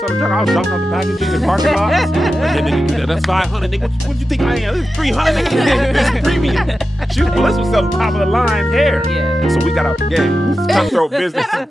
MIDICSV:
0, 0, Header, 1, 5, 480
1, 0, Start_track
1, 0, Tempo, 560224
1, 69, Time_signature, 4, 2, 24, 8
1, 9330, End_track
2, 0, Start_track
2, 0, Title_t, "Tonewheel organ"
2, 0, Program_c, 0, 16
2, 0, Note_on_c, 0, 70, 82
2, 87, Note_on_c, 0, 72, 87
2, 92, Note_off_c, 0, 70, 0
2, 381, Note_off_c, 0, 72, 0
2, 413, Note_on_c, 0, 70, 96
2, 479, Note_off_c, 0, 70, 0
2, 564, Note_on_c, 0, 68, 84
2, 1003, Note_off_c, 0, 68, 0
2, 1039, Note_on_c, 0, 66, 82
2, 1183, Note_off_c, 0, 66, 0
2, 1368, Note_on_c, 0, 63, 74
2, 2287, Note_off_c, 0, 63, 0
2, 6175, Note_on_c, 0, 65, 78
2, 6802, Note_on_c, 0, 66, 79
2, 6819, Note_off_c, 0, 65, 0
2, 7207, Note_off_c, 0, 66, 0
2, 7236, Note_on_c, 0, 68, 69
2, 7273, Note_off_c, 0, 68, 0
2, 7285, Note_on_c, 0, 70, 88
2, 7764, Note_on_c, 0, 72, 93
2, 7772, Note_off_c, 0, 70, 0
2, 8092, Note_off_c, 0, 72, 0
2, 8095, Note_on_c, 0, 70, 94
2, 8533, Note_off_c, 0, 70, 0
2, 8575, Note_on_c, 0, 68, 78
2, 8640, Note_off_c, 0, 68, 0
2, 8729, Note_on_c, 0, 67, 82
2, 9023, Note_off_c, 0, 67, 0
2, 9064, Note_on_c, 0, 65, 78
2, 9209, Note_off_c, 0, 65, 0
2, 9216, Note_on_c, 0, 63, 78
2, 9330, Note_off_c, 0, 63, 0
2, 9330, End_track
3, 0, Start_track
3, 0, Title_t, "Hollow-body jazz guitar"
3, 0, Program_c, 1, 26
3, 394, Note_on_c, 1, 56, 54
3, 399, Note_on_c, 1, 60, 59
3, 403, Note_on_c, 1, 66, 57
3, 406, Note_on_c, 1, 70, 64
3, 533, Note_off_c, 1, 56, 0
3, 536, Note_off_c, 1, 60, 0
3, 538, Note_off_c, 1, 66, 0
3, 540, Note_off_c, 1, 70, 0
3, 1837, Note_on_c, 1, 51, 56
3, 1843, Note_on_c, 1, 55, 61
3, 1848, Note_on_c, 1, 65, 64
3, 1849, Note_on_c, 1, 61, 53
3, 1975, Note_off_c, 1, 51, 0
3, 1978, Note_off_c, 1, 55, 0
3, 1980, Note_off_c, 1, 65, 0
3, 1981, Note_off_c, 1, 61, 0
3, 2320, Note_on_c, 1, 51, 50
3, 2327, Note_on_c, 1, 55, 58
3, 2327, Note_on_c, 1, 61, 69
3, 2331, Note_on_c, 1, 65, 59
3, 2457, Note_off_c, 1, 51, 0
3, 2460, Note_off_c, 1, 55, 0
3, 2460, Note_off_c, 1, 61, 0
3, 2462, Note_off_c, 1, 65, 0
3, 3760, Note_on_c, 1, 51, 52
3, 3766, Note_on_c, 1, 55, 54
3, 3766, Note_on_c, 1, 61, 58
3, 3769, Note_on_c, 1, 65, 55
3, 3897, Note_off_c, 1, 51, 0
3, 3900, Note_off_c, 1, 55, 0
3, 3900, Note_off_c, 1, 61, 0
3, 3901, Note_off_c, 1, 65, 0
3, 4724, Note_on_c, 1, 51, 60
3, 4726, Note_on_c, 1, 55, 63
3, 4730, Note_on_c, 1, 61, 60
3, 4730, Note_on_c, 1, 65, 64
3, 4859, Note_off_c, 1, 51, 0
3, 4860, Note_off_c, 1, 55, 0
3, 4862, Note_off_c, 1, 61, 0
3, 4862, Note_off_c, 1, 65, 0
3, 5356, Note_on_c, 1, 51, 50
3, 5359, Note_on_c, 1, 55, 53
3, 5361, Note_on_c, 1, 61, 50
3, 5365, Note_on_c, 1, 65, 59
3, 5646, Note_off_c, 1, 51, 0
3, 5648, Note_off_c, 1, 55, 0
3, 5649, Note_off_c, 1, 61, 0
3, 5651, Note_off_c, 1, 65, 0
3, 6301, Note_on_c, 1, 56, 51
3, 6307, Note_on_c, 1, 60, 56
3, 6314, Note_on_c, 1, 70, 54
3, 7046, Note_off_c, 1, 56, 0
3, 7049, Note_off_c, 1, 60, 0
3, 7053, Note_off_c, 1, 70, 0
3, 8069, Note_on_c, 1, 51, 52
3, 8074, Note_on_c, 1, 55, 52
3, 8080, Note_on_c, 1, 61, 48
3, 8084, Note_on_c, 1, 65, 53
3, 8212, Note_off_c, 1, 51, 0
3, 8214, Note_off_c, 1, 55, 0
3, 8217, Note_off_c, 1, 61, 0
3, 8219, Note_off_c, 1, 65, 0
3, 8713, Note_on_c, 1, 51, 60
3, 8719, Note_on_c, 1, 55, 55
3, 8724, Note_on_c, 1, 61, 62
3, 8728, Note_on_c, 1, 65, 65
3, 9004, Note_off_c, 1, 51, 0
3, 9007, Note_off_c, 1, 55, 0
3, 9010, Note_off_c, 1, 61, 0
3, 9012, Note_off_c, 1, 65, 0
3, 9330, End_track
4, 0, Start_track
4, 0, Title_t, "Tonewheel organ"
4, 0, Program_c, 2, 16
4, 68, Note_on_c, 2, 44, 82
4, 515, Note_off_c, 2, 44, 0
4, 544, Note_on_c, 2, 42, 61
4, 993, Note_off_c, 2, 42, 0
4, 1026, Note_on_c, 2, 39, 68
4, 1474, Note_off_c, 2, 39, 0
4, 1505, Note_on_c, 2, 40, 69
4, 1953, Note_off_c, 2, 40, 0
4, 1985, Note_on_c, 2, 39, 75
4, 2913, Note_off_c, 2, 39, 0
4, 2948, Note_on_c, 2, 34, 78
4, 3875, Note_off_c, 2, 34, 0
4, 3911, Note_on_c, 2, 31, 74
4, 4682, Note_off_c, 2, 31, 0
4, 4714, Note_on_c, 2, 46, 63
4, 4859, Note_off_c, 2, 46, 0
4, 4869, Note_on_c, 2, 34, 78
4, 5796, Note_off_c, 2, 34, 0
4, 5824, Note_on_c, 2, 32, 74
4, 6753, Note_off_c, 2, 32, 0
4, 6783, Note_on_c, 2, 39, 74
4, 7713, Note_off_c, 2, 39, 0
4, 7739, Note_on_c, 2, 39, 74
4, 8516, Note_off_c, 2, 39, 0
4, 8550, Note_on_c, 2, 38, 68
4, 8697, Note_off_c, 2, 38, 0
4, 8706, Note_on_c, 2, 43, 71
4, 9330, Note_off_c, 2, 43, 0
4, 9330, End_track
5, 0, Start_track
5, 0, Title_t, "Drums"
5, 65, Note_on_c, 9, 51, 49
5, 151, Note_off_c, 9, 51, 0
5, 390, Note_on_c, 9, 38, 34
5, 476, Note_off_c, 9, 38, 0
5, 544, Note_on_c, 9, 44, 43
5, 544, Note_on_c, 9, 51, 59
5, 630, Note_off_c, 9, 44, 0
5, 630, Note_off_c, 9, 51, 0
5, 874, Note_on_c, 9, 51, 60
5, 960, Note_off_c, 9, 51, 0
5, 1354, Note_on_c, 9, 51, 60
5, 1356, Note_on_c, 9, 38, 76
5, 1439, Note_off_c, 9, 51, 0
5, 1442, Note_off_c, 9, 38, 0
5, 1509, Note_on_c, 9, 44, 55
5, 1594, Note_off_c, 9, 44, 0
5, 1835, Note_on_c, 9, 51, 39
5, 1920, Note_off_c, 9, 51, 0
5, 1990, Note_on_c, 9, 51, 45
5, 2076, Note_off_c, 9, 51, 0
5, 2470, Note_on_c, 9, 44, 52
5, 2470, Note_on_c, 9, 51, 53
5, 2556, Note_off_c, 9, 44, 0
5, 2556, Note_off_c, 9, 51, 0
5, 2946, Note_on_c, 9, 51, 57
5, 3032, Note_off_c, 9, 51, 0
5, 3426, Note_on_c, 9, 44, 60
5, 3426, Note_on_c, 9, 51, 58
5, 3512, Note_off_c, 9, 44, 0
5, 3512, Note_off_c, 9, 51, 0
5, 3909, Note_on_c, 9, 51, 47
5, 3994, Note_off_c, 9, 51, 0
5, 4235, Note_on_c, 9, 51, 62
5, 4321, Note_off_c, 9, 51, 0
5, 4390, Note_on_c, 9, 44, 47
5, 4475, Note_off_c, 9, 44, 0
5, 4714, Note_on_c, 9, 51, 44
5, 4800, Note_off_c, 9, 51, 0
5, 4866, Note_on_c, 9, 51, 55
5, 4952, Note_off_c, 9, 51, 0
5, 5195, Note_on_c, 9, 51, 42
5, 5280, Note_off_c, 9, 51, 0
5, 5350, Note_on_c, 9, 44, 48
5, 5350, Note_on_c, 9, 51, 58
5, 5436, Note_off_c, 9, 44, 0
5, 5436, Note_off_c, 9, 51, 0
5, 5828, Note_on_c, 9, 51, 45
5, 5914, Note_off_c, 9, 51, 0
5, 6151, Note_on_c, 9, 51, 67
5, 6154, Note_on_c, 9, 36, 82
5, 6237, Note_off_c, 9, 51, 0
5, 6240, Note_off_c, 9, 36, 0
5, 6308, Note_on_c, 9, 44, 52
5, 6393, Note_off_c, 9, 44, 0
5, 6783, Note_on_c, 9, 51, 55
5, 6868, Note_off_c, 9, 51, 0
5, 7260, Note_on_c, 9, 44, 49
5, 7260, Note_on_c, 9, 51, 62
5, 7346, Note_off_c, 9, 44, 0
5, 7346, Note_off_c, 9, 51, 0
5, 7746, Note_on_c, 9, 51, 42
5, 7831, Note_off_c, 9, 51, 0
5, 8229, Note_on_c, 9, 44, 57
5, 8229, Note_on_c, 9, 51, 59
5, 8314, Note_off_c, 9, 44, 0
5, 8314, Note_off_c, 9, 51, 0
5, 8552, Note_on_c, 9, 51, 41
5, 8638, Note_off_c, 9, 51, 0
5, 8706, Note_on_c, 9, 51, 61
5, 8792, Note_off_c, 9, 51, 0
5, 9192, Note_on_c, 9, 44, 51
5, 9192, Note_on_c, 9, 51, 63
5, 9277, Note_off_c, 9, 44, 0
5, 9277, Note_off_c, 9, 51, 0
5, 9330, End_track
0, 0, End_of_file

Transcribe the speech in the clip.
selling drug. I was dropping off the packages in parking lots. and then nigga, give me that. That's five hundred. Nigga, what, you- what you think I am? This is three hundred. Nigga. This is premium. She was Melissa was selling top of the line hair. Yeah. So we got out the game. This is cutthroat business.